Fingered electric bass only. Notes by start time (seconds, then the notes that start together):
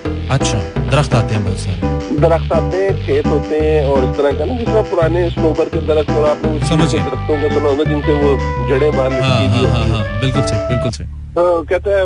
0.05 E1
0.41 B1
0.76 B1
1.12 B1
1.47 G1
1.83 D2
2.18 D2
2.54 D2
2.89 G1
3.24 D2
3.60 D2
3.95 D2
4.30 E1
4.66 B1
5.02 B1
5.37 B1
5.72 E1
6.08 B1
6.43 B1
6.79 B1
7.14 G1
7.85 D2
8.03 D2
8.21 D2
8.56 C2
9.27 G2
9.45 G2
9.63 D2
9.99 G1
10.70 D2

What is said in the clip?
अच्छा दरख्त आते हैं बहुत सारे। दरख्त आते हैं खेत होते हैं और इस तरह का ना जिस तरह पुराने स्नोबर के दरख्त और आपने वो समझ के दरख्तों का सुना होगा जिनसे वो जड़ें बाहर हाँ लटकी हुई हाँ हाँ हाँ। बिल्कुल सही बिल्कुल सही। तो कहता है